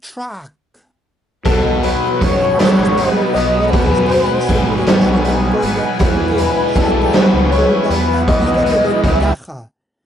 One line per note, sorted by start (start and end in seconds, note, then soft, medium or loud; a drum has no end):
1.45 1.60 B1 medium
1.45 2.20 B2 medium
1.45 5.97 F#3 medium
1.45 5.97 B3 medium
1.45 5.97 D#4 medium
1.45 3.71 F#4 medium
1.45 1.81 A4 medium
1.45 9.36 B4 medium
1.45 kick loud
1.45 closed hi-hat medium
1.64 1.93 B1 medium
1.83 3.73 F#3 medium
1.83 2.23 B4 medium
1.83 closed hi-hat medium
2.21 2.51 F#2 medium
2.21 3.72 B2 medium
2.21 2.58 C#5 medium
2.21 kick medium
2.21 closed hi-hat medium
2.59 3.34 B3 medium
2.59 3.12 C#5 loud
2.59 snare medium
2.59 closed hi-hat medium
2.78 3.07 G#1 medium
2.98 4.87 D#4 medium
2.98 closed hi-hat medium
3.12 3.36 B4 loud
3.34 3.93 B1 medium
3.34 4.88 B3 medium
3.34 3.72 D#5 loud
3.34 closed hi-hat medium
3.70 4.47 B2 medium
3.70 4.85 B4 loud
3.70 kick loud
3.70 closed hi-hat medium
3.75 8.25 G#5 medium
3.93 4.22 F#2 medium
4.10 6.00 F#3 medium
4.10 closed hi-hat medium
4.48 5.05 G#1 medium
4.48 6.00 B2 medium
4.48 kick medium
4.48 closed hi-hat medium
4.86 5.63 B3 medium
4.86 snare loud
4.86 closed hi-hat medium
5.05 5.49 B1 medium
5.25 6.01 D#4 medium
5.25 closed hi-hat medium
5.62 5.77 G#1 medium
5.62 7.15 B3 medium
5.62 closed hi-hat medium
5.99 6.14 E2 loud
5.99 6.75 E3 medium
5.99 9.36 E3 medium
5.99 9.36 B3 medium
5.99 9.36 E4 medium
5.99 kick loud
5.99 closed hi-hat medium
6.19 6.48 E2 medium
6.38 8.66 G#3 medium
6.38 6.73 B4 medium
6.38 closed hi-hat medium
6.75 7.05 B1 medium
6.75 8.28 E3 medium
6.75 7.16 A4 medium
6.75 kick medium
6.75 closed hi-hat medium
7.13 7.90 B3 medium
7.13 7.52 B4 medium
7.13 snare loud
7.13 closed hi-hat medium
7.33 7.62 C#2 medium
7.51 9.36 E4 medium
7.51 7.91 C#5 medium
7.51 closed hi-hat soft
7.89 8.47 E2 medium
7.89 9.36 B3 medium
7.89 8.28 B4 medium
7.89 closed hi-hat medium
8.28 9.04 E3 medium
8.28 9.36 F#4 medium
8.28 9.06 D#5 loud
8.28 kick loud
8.28 closed hi-hat medium
8.47 8.76 B1 medium
8.66 9.36 G#3 medium
8.66 closed hi-hat medium
9.03 9.36 C#2 medium
9.03 9.36 E3 medium
9.03 9.36 E5 loud
9.03 kick medium
9.03 closed hi-hat medium